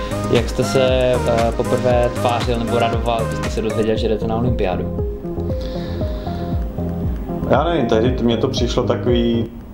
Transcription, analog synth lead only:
0.11 0.33 D#5 medium
0.62 0.84 F5 medium
1.14 1.35 A#4 medium
1.65 1.76 C5 medium
1.90 2.12 C5 loud
2.16 2.38 D#5 medium
2.67 2.89 F5 medium
3.19 3.41 C5 medium
3.70 3.81 D#5 medium

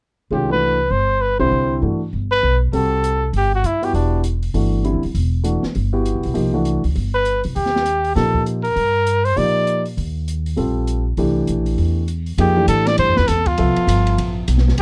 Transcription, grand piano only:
0.31 0.48 D#3 soft
0.31 0.48 G#3 soft
0.31 0.48 C#4 soft
0.31 0.48 F4 medium
0.50 0.76 E3 soft
0.50 0.76 A3 soft
0.50 0.76 D4 soft
0.50 0.77 F#4 soft
1.39 1.80 D3 medium
1.39 1.80 G3 medium
1.39 1.80 C4 medium
1.39 1.80 E4 medium
1.82 1.99 E3 soft
1.82 1.99 A3 soft
1.82 1.99 D4 soft
1.82 1.99 F#4 soft
2.73 3.18 G3 soft
2.73 3.18 C4 soft
2.73 3.18 F#4 soft
2.73 3.18 A4 medium
3.82 4.22 B3 medium
3.82 4.22 E4 medium
3.82 4.22 F#4 medium
3.82 4.22 G4 medium
4.54 4.83 E3 soft
4.54 4.83 A3 soft
4.54 4.84 D4 soft
4.54 4.84 F#4 soft
4.84 5.01 D3 medium
4.84 5.01 G3 soft
4.84 5.01 C4 soft
4.84 5.01 E4 medium
5.44 5.61 E3 soft
5.44 5.61 A3 soft
5.44 5.61 D4 soft
5.44 5.61 F#4 medium
5.93 6.33 B3 medium
5.93 6.33 E4 soft
5.93 6.33 F#4 medium
5.93 6.33 G4 medium
6.34 6.51 F3 medium
6.34 6.51 A#3 soft
6.34 6.51 D#4 soft
6.34 6.52 G4 medium
6.54 6.80 E3 medium
6.54 6.80 A3 soft
6.54 6.80 D4 medium
6.54 6.80 F#4 medium
8.16 8.61 F3 soft
8.16 8.61 A#3 soft
8.16 8.61 D#4 soft
8.16 8.61 G4 medium
9.36 9.81 F3 medium
9.36 9.81 A#3 soft
9.36 9.82 D#4 soft
9.36 9.81 G4 medium
10.56 11.02 G3 soft
10.56 11.02 C4 soft
10.56 11.02 F4 soft
10.56 11.02 A4 medium
11.18 12.01 E3 medium
11.18 12.01 A3 medium
11.18 12.01 D4 medium
11.18 12.01 G4 medium
12.38 12.55 F3 medium
12.38 12.55 A#3 medium
12.38 12.55 D#4 medium
12.38 12.55 G#4 medium
12.57 13.21 E3 medium
12.57 13.21 A3 medium
12.57 13.22 D4 medium
12.57 13.22 G4 medium
13.58 14.41 F3 medium
13.58 14.41 B3 medium
13.58 14.42 A4 medium
13.58 14.42 E5 medium

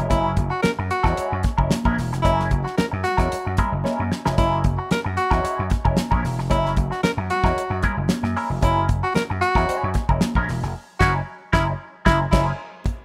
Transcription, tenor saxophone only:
0.10 0.32 E4 loud
0.50 0.61 F#4 loud
0.62 0.71 A#4 medium
0.91 1.41 F#4 loud
2.22 2.45 E4 loud
2.64 2.75 F#4 medium
2.78 2.86 A#4 medium
3.04 3.55 F#4 loud
4.38 4.59 E4 loud
4.78 4.88 F#4 medium
4.92 5.00 A#4 medium
5.17 5.68 F#4 loud
6.50 6.72 E4 loud
6.92 7.02 F#4 medium
7.03 7.12 A#4 medium
7.31 7.81 F#4 loud
8.64 8.85 E4 loud
9.03 9.14 F#4 loud
9.15 9.24 A#4 medium
9.41 9.92 F#4 loud
10.99 11.14 F#4 loud
11.53 11.67 E4 loud
12.06 12.20 E4 loud
12.32 12.46 E4 medium

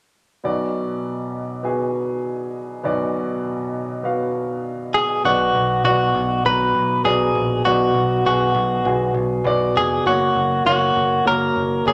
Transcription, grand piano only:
0.44 2.81 B1 medium
0.44 2.81 B2 medium
0.44 1.39 B3 medium
0.44 1.39 F#4 medium
0.44 1.40 D5 medium
1.63 2.59 B3 medium
1.63 2.59 F#4 soft
1.63 2.60 G#4 medium
2.83 5.21 B1 medium
2.83 5.21 B2 medium
2.83 3.79 B3 medium
2.83 3.79 F#4 medium
2.83 3.80 D5 medium
4.03 4.99 B3 medium
4.03 4.99 F#4 soft
4.03 5.00 F5 medium
5.25 6.11 B2 medium
5.25 5.72 B3 medium
5.25 5.73 F#4 soft
5.25 5.73 D5 medium
5.85 6.32 B3 medium
5.85 6.33 F#4 medium
5.85 6.33 D5 medium
6.44 6.92 B3 medium
6.44 6.93 F#4 medium
6.44 6.93 A#5 medium
7.05 7.53 B3 medium
7.05 7.53 F#4 medium
7.05 7.53 D5 medium
7.65 8.52 B2 medium
7.65 8.13 B3 medium
7.65 8.13 F#4 medium
7.65 8.14 D5 medium
8.26 8.73 B3 medium
8.26 8.73 F#4 medium
8.26 8.74 G#4 medium
8.85 9.33 B3 medium
8.85 9.33 F#4 soft
8.85 9.33 G#4 medium
9.45 9.93 B3 medium
9.45 9.93 F#4 medium
9.45 9.94 D5 medium
10.06 10.53 A#3 medium
10.06 10.53 F#4 medium
10.06 10.54 C#5 medium
10.66 11.13 A#3 medium
10.66 11.14 F#4 medium
10.66 11.14 C#5 medium
11.25 11.73 A#3 medium
11.25 11.73 F#4 medium
11.25 11.74 C#5 medium
11.86 11.93 A#3 medium
11.86 11.93 F#4 medium
11.86 11.93 C#5 medium

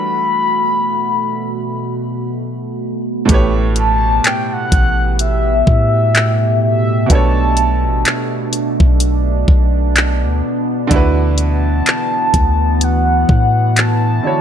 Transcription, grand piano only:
0.00 3.23 G3 medium
0.00 3.24 D4 medium
0.00 3.25 F#4 medium
0.00 3.27 A4 medium
0.00 3.30 B4 medium
3.25 7.04 A2 medium
3.25 7.05 A3 medium
3.30 7.06 G4 medium
3.30 7.07 B4 medium
3.34 7.08 C#5 medium
7.06 10.85 B2 medium
7.06 10.86 B3 medium
7.11 10.87 D4 medium
7.11 10.88 A4 medium
7.15 10.89 C#5 medium
10.87 14.18 D3 medium
10.87 14.20 D4 medium
10.92 14.21 E4 medium
10.92 14.22 F#4 medium
10.96 14.23 B4 medium
14.23 14.41 D3 soft
14.23 14.41 D4 soft
14.23 14.41 E4 soft
14.23 14.41 F#4 soft
14.27 14.41 C#5 medium

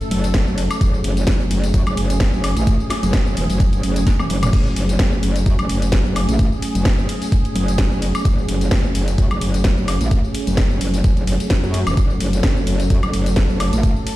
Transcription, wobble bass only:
0.11 0.45 F#1 loud
0.47 0.68 F#1 medium
0.81 1.03 F#1 loud
1.04 1.26 F#1 loud
1.28 1.72 F#1 loud
1.74 1.85 F#2 loud
1.87 1.96 F#1 loud
1.97 2.31 F#1 loud
2.33 2.55 F#1 loud
2.56 2.78 A1 loud
3.03 3.35 F#1 loud
3.37 3.48 E1 loud
3.50 3.82 F#1 loud
3.83 4.05 F#1 loud
4.30 4.51 F#1 medium
4.53 4.75 F#1 loud
4.76 4.98 F#1 loud
5.00 5.44 F#1 loud
5.46 5.57 F#2 loud
5.59 5.68 F#1 loud
5.69 6.03 F#1 loud
6.05 6.27 F#1 loud
6.29 6.50 A1 loud
6.75 7.07 F#1 loud
7.55 7.89 F#1 loud
7.91 8.13 F#1 loud
8.25 8.47 F#1 loud
8.48 8.70 F#1 loud
8.72 9.17 F#1 loud
9.18 9.29 F#2 loud
9.31 9.40 F#1 loud
9.41 9.75 F#1 loud
9.77 9.99 F#1 loud
10.01 10.22 A1 loud
10.47 10.79 F#1 loud
10.81 11.03 F#1 loud
11.04 11.38 F#1 medium
11.63 11.85 F#2 loud
11.87 11.96 E1 loud
11.97 12.19 F#1 loud
12.20 12.42 F#1 loud
12.44 12.89 F#1 loud
12.90 13.01 F#2 loud
13.03 13.12 F#1 loud
13.14 13.48 F#1 loud
13.50 13.71 F#1 loud
13.73 13.94 A1 loud

